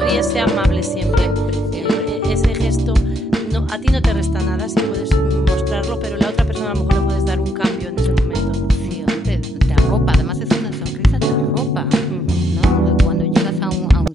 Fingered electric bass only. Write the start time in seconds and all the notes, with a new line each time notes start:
Already playing: D2
0.46 muted fingered electric bass stroke
0.65 E2
1.01 G#1
1.18 G1
2.08 muted fingered electric bass stroke
2.25 F1
2.60 C2
3.32 muted fingered electric bass stroke
3.52 D2
3.88 D#2
4.04 D2
4.96 muted fingered electric bass stroke
5.11 C#2
6.20 muted fingered electric bass stroke
6.39 D2
6.74 D2
6.91 C#2
7.81 muted fingered electric bass stroke
7.98 B1
8.34 F#1
9.06 muted fingered electric bass stroke
9.25 A#1
9.61 C2
9.78 B1
10.33 muted fingered electric bass stroke
10.85 muted fingered electric bass stroke
11.05 A1
12.28 F2
12.64 E2
13.19 muted fingered electric bass stroke
13.72 muted fingered electric bass stroke
13.91 D2